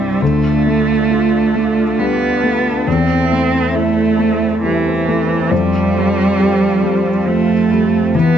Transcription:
Already playing: C2 G3 C4 E4 C5 E5
0.21 D2 A3 D4 F4 A4
0.67 A3
1.11 F4
1.55 A3
1.99 G3 B3
2.43 A3
2.87 E2 C4 E4
3.32 A3
3.75 A3 E4
4.19 A3
4.63 E3 G3
5.08 A3
5.51 F2 G3 F4 A4
5.96 G3
6.40 G4
6.83 G3
7.26 F3 A3
7.71 G3
8.14 E3 B3 E4 G4

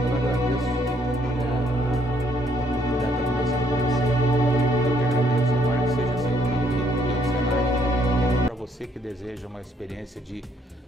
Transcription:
Already playing: B1 B2 D4 F#4 B4 F#5
0.99 B1 B2 D4 F#4 A4 D5 F#5
4.47 D5
6.21 B1 B2 D4 F#4 B4 F#5
7.51 C#5

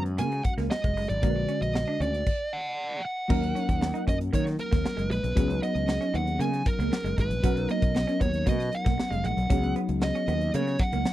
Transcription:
Already playing: F#2 G#3 C#4 F#4 B4
0.06 closed hi-hat
0.18 C#3 A#3 G#5, closed hi-hat, muted conga
0.32 muted clean electric guitar stroke, closed hi-hat
0.44 F#5, kick, closed hi-hat, muted conga
0.58 C#2 A#3, snare, closed hi-hat
0.71 D#5, muted clean electric guitar stroke, snare, high conga
0.84 F1 G#3, kick, closed hi-hat
0.96 F#1 G#3, open hi-hat
1.09 G#1 D5, closed hi-hat, high conga
1.22 A#1 D3 G#3 A#3 F#4 A#4, kick, closed hi-hat, muted conga
1.30 B4
1.36 muted clean electric guitar stroke
1.48 C#4, closed hi-hat, muted conga
1.61 A#1 D#5, closed hi-hat
1.74 muted clean electric guitar stroke, snare, high conga
1.88 D4
2.00 D2 C#4 D5, closed hi-hat, low conga
2.14 closed hi-hat
2.27 kick, crash
2.53 F#5
3.05 F#5
3.28 D#2 F#3 A#3 C#4 D#4 A#4, kick, crash, muted conga
3.42 muted clean electric guitar stroke, closed hi-hat
3.55 C#4, closed hi-hat, muted conga
3.69 D#2, kick, closed hi-hat
3.81 muted clean electric guitar stroke, snare, high conga
3.94 D#4, closed hi-hat
4.07 F#2 C#4 D#5, kick, closed hi-hat, low conga
4.21 closed hi-hat
4.33 D#3 A#3 C#5, kick, closed hi-hat, muted conga
4.46 muted clean electric guitar stroke, snare, closed hi-hat
4.59 A#4, closed hi-hat, muted conga
4.71 D#2 A#3, kick, snare, closed hi-hat
4.84 muted clean electric guitar stroke, snare, high conga
4.97 F#1 G#3, closed hi-hat
5.10 A#1 G#3 B4, closed hi-hat
5.23 B1, closed hi-hat, high conga
5.35 C#2 F#3 B3 C#4 D#4 G#4, kick, closed hi-hat, muted conga
5.50 muted clean electric guitar stroke, closed hi-hat
5.62 B3 D#5, closed hi-hat
5.75 C#2, closed hi-hat
5.88 muted clean electric guitar stroke, snare, high conga
6.01 C#4, closed hi-hat
6.14 D#2 B3 F#5, closed hi-hat, low conga
6.27 closed hi-hat
6.39 C#3 A#3 G#5, closed hi-hat, muted conga
6.54 muted clean electric guitar stroke, closed hi-hat
6.66 A#4, kick, closed hi-hat, muted conga
6.79 C#2 A#3, closed hi-hat
6.92 muted clean electric guitar stroke, snare, high conga
7.04 F#1 G#3, closed hi-hat
7.18 G#1 G#3 B4, kick, closed hi-hat
7.30 A#1, closed hi-hat, high conga
7.43 B1 F#3 B3 C#4 D#4 A#4, kick, closed hi-hat, muted conga
7.56 muted clean electric guitar stroke, closed hi-hat
7.69 A#3 D#5, closed hi-hat
7.82 B1, kick, closed hi-hat
7.95 muted clean electric guitar stroke, snare, high conga
8.07 C#4, closed hi-hat
8.20 D#2 B3 C#5, kick, closed hi-hat, low conga
8.34 closed hi-hat
8.46 B2 A#3 D#5, kick, closed hi-hat, muted conga
8.59 muted clean electric guitar stroke, snare, closed hi-hat
8.72 F#5, closed hi-hat, muted conga
8.85 B1 A#3, kick, snare, closed hi-hat
8.98 muted clean electric guitar stroke, snare, high conga
9.11 F1 G#3 F5, closed hi-hat
9.24 A#1 G#3 F#5, closed hi-hat
9.37 B1, closed hi-hat, high conga
9.50 C#2 F#3 B3 C#4 D#4 G#4, kick, closed hi-hat, muted conga
9.64 muted clean electric guitar stroke, closed hi-hat
9.75 B3, closed hi-hat, muted conga
9.89 C#2, closed hi-hat
10.01 D#5, muted clean electric guitar stroke, snare, high conga
10.15 C#4, closed hi-hat
10.28 D#2 B3, closed hi-hat, low conga
10.41 closed hi-hat
10.54 C#3 A#3 C#5, closed hi-hat, muted conga
10.67 muted clean electric guitar stroke, closed hi-hat
10.79 F#5, kick, closed hi-hat, muted conga
10.92 C#2 A#3, closed hi-hat
11.05 muted clean electric guitar stroke, snare, high conga

